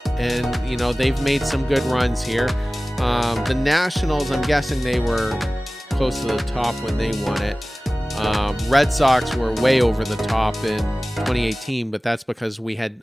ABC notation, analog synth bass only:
X:1
M:4/4
L:1/16
Q:"Swing 16ths" 1/4=123
K:D#m
V:1 name="Analog synth bass" clef=bass
D,,,3 D,,,4- D,,, D,,,3 D,,, D,,2 D,,2 | G,,,3 G,,,4- G,,, G,,,3 G,,, z4 | F,,,3 F,,,4- F,,, F,,,3 F,,, F,,, z3 | C,,3 C,,4- C,, C,,3 C,, z4 |
D,,,3 D,,,4- D,,, D,,,3 D,,, D,,2 D,,2 | G,,,3 G,,,4- G,,, G,,,3 G,,, z4 |]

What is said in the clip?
and you know they've made some good runs here. Um, the Nationals, I'm guessing they were close to the top when they won it. Um, Red Sox were way over the top in 2018, but that's because we had